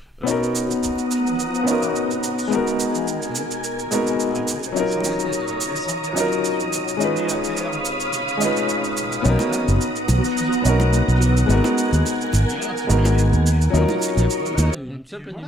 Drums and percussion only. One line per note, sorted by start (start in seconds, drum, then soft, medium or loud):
0.27 shaker soft
0.43 shaker soft
0.55 shaker medium
0.71 shaker soft
0.83 shaker soft
0.98 shaker soft
1.11 shaker medium
1.27 shaker soft
1.39 shaker soft
1.55 shaker soft
1.68 shaker medium
1.82 shaker soft
1.96 shaker soft
2.11 shaker soft
2.23 shaker medium
2.39 shaker soft
2.52 shaker soft
2.67 shaker soft
2.80 shaker medium
2.95 shaker soft
3.08 shaker soft
3.22 shaker soft
3.35 shaker medium
3.51 shaker soft
3.64 shaker soft
3.79 shaker soft
3.92 shaker medium
4.07 shaker soft
4.20 shaker soft
4.35 shaker soft
4.48 shaker medium
4.63 shaker soft
4.76 shaker soft
4.92 shaker soft
5.04 shaker medium
5.19 shaker soft
5.33 shaker soft
5.48 shaker soft
5.61 shaker medium
5.76 shaker soft
5.89 shaker soft
6.04 shaker soft
6.17 shaker medium
6.32 shaker soft
6.45 shaker soft
6.60 shaker soft
6.73 shaker medium
6.88 shaker soft
7.01 shaker soft
7.16 shaker soft
7.29 shaker medium
7.44 shaker soft
7.57 shaker soft
7.73 shaker soft
7.85 shaker medium
8.00 shaker soft
8.13 shaker soft
8.28 shaker soft
8.41 shaker medium
8.56 shaker soft
8.69 shaker soft
8.84 shaker soft
8.97 shaker medium
9.12 shaker soft
9.25 shaker soft
9.39 high bongo medium
9.39 shaker soft
9.53 shaker medium
9.68 shaker soft
9.81 shaker soft
9.96 shaker soft
10.08 high bongo medium
10.08 shaker medium
10.24 shaker soft
10.37 shaker soft
10.53 shaker soft
10.65 shaker medium
10.80 high bongo medium
10.80 shaker soft
10.93 shaker soft
11.09 shaker soft
11.22 shaker medium
11.37 shaker soft
11.50 shaker soft
11.64 high bongo medium
11.64 shaker soft
11.78 shaker medium
11.93 shaker soft
12.06 shaker soft
12.21 shaker soft
12.33 high bongo medium
12.33 shaker medium
12.49 shaker soft
12.62 shaker soft
12.77 shaker soft
12.90 shaker medium
13.05 high bongo medium
13.05 shaker soft
13.18 shaker soft
13.33 shaker soft
13.47 shaker medium
13.61 shaker soft
13.74 shaker soft
13.89 high bongo medium
13.89 shaker soft
14.02 shaker medium
14.18 shaker soft
14.30 shaker soft
14.46 shaker soft
14.58 high bongo medium
14.58 shaker medium